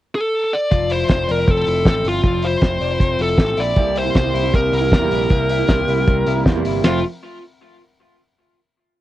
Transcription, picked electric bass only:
0, 0, Header, 1, 2, 480
1, 0, Start_track
1, 0, Key_signature, -1, "major"
1, 0, Tempo, 383632
1, 896, Time_signature, 4, 2, 24, 8
1, 11265, End_track
2, 0, Start_track
2, 0, Title_t, "Picked electric bass"
2, 0, Program_c, 0, 34
2, 900, Note_on_c, 0, 29, 88
2, 1290, Note_off_c, 0, 29, 0
2, 1372, Note_on_c, 0, 29, 84
2, 1569, Note_off_c, 0, 29, 0
2, 1617, Note_on_c, 0, 29, 81
2, 1811, Note_off_c, 0, 29, 0
2, 1854, Note_on_c, 0, 29, 83
2, 2049, Note_off_c, 0, 29, 0
2, 2089, Note_on_c, 0, 29, 87
2, 2286, Note_off_c, 0, 29, 0
2, 2324, Note_on_c, 0, 33, 78
2, 2522, Note_off_c, 0, 33, 0
2, 2558, Note_on_c, 0, 31, 71
2, 2758, Note_off_c, 0, 31, 0
2, 2801, Note_on_c, 0, 29, 84
2, 3196, Note_off_c, 0, 29, 0
2, 3278, Note_on_c, 0, 29, 94
2, 3477, Note_off_c, 0, 29, 0
2, 3511, Note_on_c, 0, 29, 94
2, 3713, Note_off_c, 0, 29, 0
2, 3760, Note_on_c, 0, 29, 88
2, 3958, Note_off_c, 0, 29, 0
2, 3992, Note_on_c, 0, 29, 86
2, 4193, Note_off_c, 0, 29, 0
2, 4228, Note_on_c, 0, 33, 81
2, 4430, Note_off_c, 0, 33, 0
2, 4469, Note_on_c, 0, 34, 78
2, 4670, Note_off_c, 0, 34, 0
2, 4714, Note_on_c, 0, 36, 94
2, 5110, Note_off_c, 0, 36, 0
2, 5197, Note_on_c, 0, 36, 95
2, 5395, Note_off_c, 0, 36, 0
2, 5425, Note_on_c, 0, 36, 78
2, 5628, Note_off_c, 0, 36, 0
2, 5678, Note_on_c, 0, 36, 97
2, 5876, Note_off_c, 0, 36, 0
2, 5910, Note_on_c, 0, 36, 97
2, 6155, Note_on_c, 0, 40, 76
2, 6173, Note_off_c, 0, 36, 0
2, 6354, Note_off_c, 0, 40, 0
2, 6398, Note_on_c, 0, 34, 72
2, 6596, Note_off_c, 0, 34, 0
2, 6639, Note_on_c, 0, 36, 83
2, 7034, Note_off_c, 0, 36, 0
2, 7120, Note_on_c, 0, 36, 94
2, 7318, Note_off_c, 0, 36, 0
2, 7353, Note_on_c, 0, 36, 79
2, 7555, Note_off_c, 0, 36, 0
2, 7603, Note_on_c, 0, 36, 90
2, 7801, Note_off_c, 0, 36, 0
2, 7840, Note_on_c, 0, 36, 87
2, 8039, Note_off_c, 0, 36, 0
2, 8081, Note_on_c, 0, 40, 80
2, 8280, Note_off_c, 0, 40, 0
2, 8321, Note_on_c, 0, 31, 70
2, 8521, Note_off_c, 0, 31, 0
2, 8567, Note_on_c, 0, 29, 77
2, 8791, Note_off_c, 0, 29, 0
2, 11265, End_track
0, 0, End_of_file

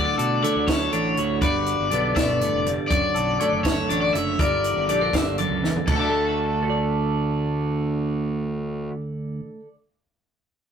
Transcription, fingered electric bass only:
0, 0, Header, 1, 2, 480
1, 0, Start_track
1, 0, Key_signature, 2, "major"
1, 0, Tempo, 495868
1, 1373, Time_signature, 6, 3, 24, 8
1, 10370, End_track
2, 0, Start_track
2, 0, Title_t, "Fingered electric bass"
2, 0, Program_c, 0, 33
2, 171, Note_on_c, 0, 47, 77
2, 376, Note_off_c, 0, 47, 0
2, 538, Note_on_c, 0, 38, 81
2, 841, Note_off_c, 0, 38, 0
2, 899, Note_on_c, 0, 33, 78
2, 1099, Note_off_c, 0, 33, 0
2, 1140, Note_on_c, 0, 38, 76
2, 1340, Note_off_c, 0, 38, 0
2, 1367, Note_on_c, 0, 31, 86
2, 1674, Note_off_c, 0, 31, 0
2, 1734, Note_on_c, 0, 31, 80
2, 1834, Note_off_c, 0, 31, 0
2, 1846, Note_on_c, 0, 35, 84
2, 2051, Note_off_c, 0, 35, 0
2, 2093, Note_on_c, 0, 31, 84
2, 2397, Note_off_c, 0, 31, 0
2, 2451, Note_on_c, 0, 29, 87
2, 2654, Note_off_c, 0, 29, 0
2, 2815, Note_on_c, 0, 30, 87
2, 2915, Note_off_c, 0, 30, 0
2, 3044, Note_on_c, 0, 35, 74
2, 3250, Note_off_c, 0, 35, 0
2, 3413, Note_on_c, 0, 30, 69
2, 3717, Note_off_c, 0, 30, 0
2, 3766, Note_on_c, 0, 33, 82
2, 3971, Note_off_c, 0, 33, 0
2, 4005, Note_on_c, 0, 30, 73
2, 4211, Note_off_c, 0, 30, 0
2, 4250, Note_on_c, 0, 31, 93
2, 4555, Note_off_c, 0, 31, 0
2, 4603, Note_on_c, 0, 31, 91
2, 4708, Note_off_c, 0, 31, 0
2, 4725, Note_on_c, 0, 34, 86
2, 4931, Note_off_c, 0, 34, 0
2, 4966, Note_on_c, 0, 31, 74
2, 5273, Note_off_c, 0, 31, 0
2, 5319, Note_on_c, 0, 37, 75
2, 5527, Note_off_c, 0, 37, 0
2, 5690, Note_on_c, 0, 38, 82
2, 8603, Note_off_c, 0, 38, 0
2, 10370, End_track
0, 0, End_of_file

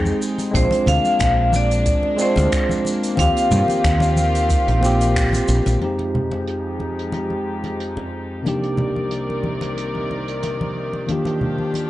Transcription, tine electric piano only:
0, 0, Header, 1, 2, 480
1, 0, Start_track
1, 0, Tempo, 659341
1, 396, Time_signature, 4, 2, 24, 8
1, 8657, End_track
2, 0, Start_track
2, 0, Title_t, "Tine electric piano"
2, 0, Program_c, 0, 4
2, 0, Control_c, 0, 64, 127
2, 0, Note_on_c, 0, 56, 91
2, 0, Note_on_c, 0, 60, 86
2, 0, Note_on_c, 0, 63, 82
2, 0, Note_on_c, 0, 79, 97
2, 358, Note_off_c, 0, 56, 0
2, 365, Note_off_c, 0, 60, 0
2, 372, Note_off_c, 0, 63, 0
2, 372, Note_on_c, 0, 56, 90
2, 379, Note_off_c, 0, 79, 0
2, 388, Note_on_c, 0, 60, 82
2, 400, Note_on_c, 0, 62, 86
2, 404, Control_c, 0, 64, 0
2, 415, Note_on_c, 0, 65, 99
2, 534, Control_c, 0, 64, 127
2, 1557, Note_off_c, 0, 56, 0
2, 1565, Note_off_c, 0, 60, 0
2, 1572, Note_off_c, 0, 62, 0
2, 1575, Note_on_c, 0, 56, 89
2, 1579, Note_off_c, 0, 65, 0
2, 1588, Note_on_c, 0, 60, 84
2, 1601, Note_on_c, 0, 62, 86
2, 1616, Note_on_c, 0, 65, 97
2, 2279, Note_off_c, 0, 56, 0
2, 2285, Note_off_c, 0, 60, 0
2, 2292, Note_off_c, 0, 62, 0
2, 2297, Note_on_c, 0, 58, 94
2, 2299, Note_off_c, 0, 65, 0
2, 2311, Note_on_c, 0, 60, 88
2, 2324, Note_on_c, 0, 65, 84
2, 2325, Control_c, 0, 64, 0
2, 2339, Note_on_c, 0, 67, 102
2, 2465, Control_c, 0, 64, 127
2, 3480, Note_off_c, 0, 58, 0
2, 3487, Note_off_c, 0, 60, 0
2, 3494, Note_off_c, 0, 65, 0
2, 3496, Note_on_c, 0, 58, 90
2, 3501, Note_off_c, 0, 67, 0
2, 3511, Note_on_c, 0, 60, 82
2, 3523, Note_on_c, 0, 65, 81
2, 3537, Note_on_c, 0, 67, 101
2, 4199, Note_off_c, 0, 58, 0
2, 4207, Note_off_c, 0, 60, 0
2, 4213, Note_off_c, 0, 65, 0
2, 4213, Note_on_c, 0, 41, 64
2, 4220, Note_off_c, 0, 67, 0
2, 4225, Note_on_c, 0, 56, 59
2, 4234, Note_on_c, 0, 60, 61
2, 4243, Note_on_c, 0, 63, 59
2, 4246, Control_c, 0, 64, 0
2, 4254, Note_on_c, 0, 67, 71
2, 4362, Control_c, 0, 64, 127
2, 6118, Note_off_c, 0, 41, 0
2, 6124, Note_off_c, 0, 56, 0
2, 6128, Note_off_c, 0, 60, 0
2, 6133, Note_off_c, 0, 63, 0
2, 6133, Note_on_c, 0, 48, 66
2, 6138, Note_off_c, 0, 67, 0
2, 6145, Note_on_c, 0, 58, 63
2, 6156, Note_on_c, 0, 62, 61
2, 6164, Note_on_c, 0, 63, 60
2, 6166, Control_c, 0, 64, 0
2, 6176, Note_on_c, 0, 67, 78
2, 6286, Control_c, 0, 64, 127
2, 8038, Note_off_c, 0, 48, 0
2, 8044, Note_off_c, 0, 58, 0
2, 8049, Note_off_c, 0, 62, 0
2, 8053, Note_off_c, 0, 63, 0
2, 8055, Note_on_c, 0, 51, 68
2, 8059, Note_off_c, 0, 67, 0
2, 8066, Note_on_c, 0, 58, 64
2, 8074, Note_on_c, 0, 62, 61
2, 8084, Note_on_c, 0, 65, 63
2, 8085, Control_c, 0, 64, 0
2, 8093, Note_on_c, 0, 67, 76
2, 8197, Control_c, 0, 64, 127
2, 8657, Note_off_c, 0, 51, 0
2, 8657, Note_off_c, 0, 58, 0
2, 8657, Note_off_c, 0, 62, 0
2, 8657, Note_off_c, 0, 65, 0
2, 8657, Note_off_c, 0, 67, 0
2, 8657, End_track
0, 0, End_of_file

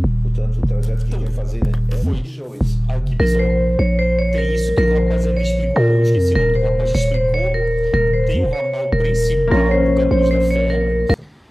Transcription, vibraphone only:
0, 0, Header, 1, 2, 480
1, 0, Start_track
1, 0, Key_signature, -5, "minor"
1, 0, Tempo, 394737
1, 49, Time_signature, 4, 2, 24, 8
1, 13549, End_track
2, 0, Start_track
2, 0, Title_t, "Vibraphone"
2, 0, Program_c, 0, 11
2, 3888, Note_on_c, 0, 70, 97
2, 4077, Note_off_c, 0, 70, 0
2, 4127, Note_on_c, 0, 72, 81
2, 4579, Note_off_c, 0, 72, 0
2, 4611, Note_on_c, 0, 73, 76
2, 4799, Note_off_c, 0, 73, 0
2, 4852, Note_on_c, 0, 72, 88
2, 5039, Note_off_c, 0, 72, 0
2, 5092, Note_on_c, 0, 73, 85
2, 5280, Note_off_c, 0, 73, 0
2, 5328, Note_on_c, 0, 70, 73
2, 5780, Note_off_c, 0, 70, 0
2, 5813, Note_on_c, 0, 70, 109
2, 6000, Note_off_c, 0, 70, 0
2, 6049, Note_on_c, 0, 72, 71
2, 6500, Note_off_c, 0, 72, 0
2, 6527, Note_on_c, 0, 73, 74
2, 6979, Note_off_c, 0, 73, 0
2, 7005, Note_on_c, 0, 70, 87
2, 7684, Note_off_c, 0, 70, 0
2, 7727, Note_on_c, 0, 70, 107
2, 7916, Note_off_c, 0, 70, 0
2, 7969, Note_on_c, 0, 72, 83
2, 8420, Note_off_c, 0, 72, 0
2, 8447, Note_on_c, 0, 73, 84
2, 8637, Note_off_c, 0, 73, 0
2, 8687, Note_on_c, 0, 72, 95
2, 8877, Note_off_c, 0, 72, 0
2, 8926, Note_on_c, 0, 73, 83
2, 9116, Note_off_c, 0, 73, 0
2, 9173, Note_on_c, 0, 70, 80
2, 9623, Note_off_c, 0, 70, 0
2, 9653, Note_on_c, 0, 70, 104
2, 9840, Note_off_c, 0, 70, 0
2, 9891, Note_on_c, 0, 72, 76
2, 10341, Note_off_c, 0, 72, 0
2, 10369, Note_on_c, 0, 73, 80
2, 10820, Note_off_c, 0, 73, 0
2, 10850, Note_on_c, 0, 70, 86
2, 11526, Note_off_c, 0, 70, 0
2, 11567, Note_on_c, 0, 70, 100
2, 11757, Note_off_c, 0, 70, 0
2, 11808, Note_on_c, 0, 72, 84
2, 12260, Note_off_c, 0, 72, 0
2, 12292, Note_on_c, 0, 73, 80
2, 12480, Note_off_c, 0, 73, 0
2, 12532, Note_on_c, 0, 72, 89
2, 12720, Note_off_c, 0, 72, 0
2, 12772, Note_on_c, 0, 73, 87
2, 12960, Note_off_c, 0, 73, 0
2, 13008, Note_on_c, 0, 70, 77
2, 13460, Note_off_c, 0, 70, 0
2, 13493, Note_on_c, 0, 70, 111
2, 13549, Note_off_c, 0, 70, 0
2, 13549, End_track
0, 0, End_of_file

